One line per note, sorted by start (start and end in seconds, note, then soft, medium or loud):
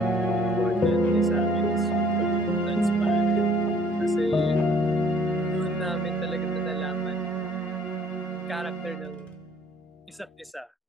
0.00 0.85 A#2 soft
0.00 0.78 F#3 soft
0.00 0.83 A#3 soft
0.00 0.85 A#3 soft
0.00 0.56 F#4 soft
0.00 0.83 F#4 soft
0.00 0.78 C#5 medium
0.00 0.85 D#5 medium
0.00 0.29 F5 soft
0.00 0.03 F#5 soft
0.00 0.45 F#5 soft
0.00 0.83 G#5 soft
0.29 0.71 F5 soft
0.56 0.82 F#4 soft
0.82 2.44 F2 soft
0.82 4.33 G#3 soft
0.82 4.03 G#3 soft
0.82 4.33 F4 soft
0.82 3.33 B4 medium
0.82 4.29 F5 soft
1.10 1.53 G#3 soft
1.36 1.80 F5 soft
1.63 2.08 G#4 soft
1.92 2.37 F5 soft
2.20 2.66 F4 soft
2.47 2.95 F3 soft
2.76 3.25 G#3 soft
3.07 3.56 F5 soft
3.37 3.88 G#4 soft
3.68 4.20 F5 soft
4.00 4.32 F4 soft
4.32 9.01 D#2 soft
4.32 8.87 F#3 soft
4.32 8.88 A#3 soft
4.32 8.87 F#4 soft
4.32 9.02 D#5 soft
4.32 8.87 F5 soft
4.39 9.08 D#3 soft
4.46 9.15 A#3 soft
4.53 9.22 F#4 soft
4.60 9.29 F5 soft